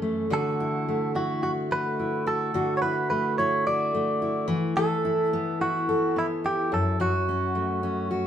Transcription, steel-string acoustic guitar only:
Already playing: F#2 E3 C#4 A4
0.02 A3
0.30 D3 F#4
0.60 E4
0.88 A3
1.15 E4
1.43 F#4
1.71 A3
1.99 E4
2.26 F#4
2.54 D3 F#4
2.82 E4
3.10 A3
3.39 E4
3.67 F#4
3.94 A3
4.22 E4
4.48 E3
4.77 E3 A4
5.05 E4
5.33 B3
5.61 E4
5.89 A4
6.16 B3
6.44 E4
6.72 F#2
7.00 F#2 F#4
7.29 C#4
7.55 A3
7.83 C#4
8.11 F#4

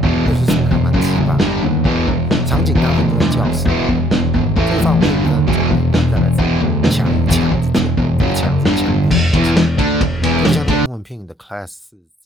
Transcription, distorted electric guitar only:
0.04 E2 B2 E3
0.26 E2 B2
0.48 E2 B2
0.71 E2 B2
0.93 F#2 C#3 F#3
1.17 F#2 C#3
1.39 G2 D3 G3
1.62 G2 D3
1.84 E2 B2 E3
2.08 E2 B2
2.31 E2 B2
2.54 E2 B2
2.75 E2 B2 E3
2.99 E2 B2
3.22 E2 B2
3.45 E2 B2
3.67 E2 B2 E3
3.89 E2 B2
4.12 E2 B2
4.34 E2 B2
4.56 A2 E3 A3
4.79 A2 E3
5.01 G2 D3 G3
5.24 G2 D3
5.47 E2 B2 E3
5.70 E2 B2
5.93 E2 B2
6.17 E2 B2
6.38 E2 B2 E3
6.61 E2 B2
6.84 E2 B2
7.06 E2 B2
7.28 E2 B2 E3
7.52 E2 B2
7.75 E2 B2
7.98 E2 B2
8.20 F#2 C#3 F#3
8.43 F#2 C#3
8.65 G2 D3 G3
8.88 G2 D3
9.11 E2
9.34 E2 E3
9.57 E2
9.78 D3 D4
10.02 E2
10.24 E2 E3
10.47 E2
10.69 D3 D4

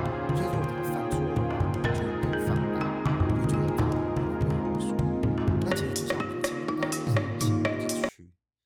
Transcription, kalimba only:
0.30 F4
0.39 A#3
0.54 A#4
0.63 A#3
0.78 F4
0.88 D#4
1.02 F4
1.12 D#4
1.36 A#4
1.75 F4
1.84 A#3
1.99 A#4
2.09 A#3
2.23 F4
2.33 D#4
2.47 F4
2.57 D#4
2.81 A#4
3.20 F4
3.30 A#3
3.44 A#4
3.54 A#3
3.68 F4
3.78 D#4
3.93 F4
4.02 D#4
4.27 A#4
4.65 F4
4.75 A#3
4.89 A#4
4.99 A#3
5.13 F4
5.23 D#4
5.38 F4
5.47 D#4
5.71 A#3
5.86 A#4
5.95 A#3
6.10 F4
6.19 D#4
6.34 F4
6.44 D#4
6.68 A#4
7.07 F4
7.16 A#3
7.31 A#4
7.41 A#3
7.55 F4
7.65 D#4
7.79 F4
7.90 D#4

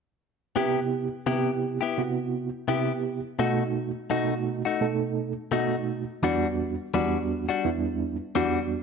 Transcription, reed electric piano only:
0.56 C3 B3 E4 G4
1.27 C3 B3 E4 G4
1.97 C3 B3 E4 F#4
2.69 C3 B3 E4 G4
3.39 B2 A3 D#4 F#4
4.10 B2 A3 D#4 F#4
4.81 B2 A3 D#4 A4
5.52 B2 A3 D#4 F#4
6.22 E2 G3 B3 D4 F#4
6.94 E2 G3 B3 D4 F#4
7.64 E2 G3 B3 D4 E4
8.35 E2 G3 B3 D4 F#4

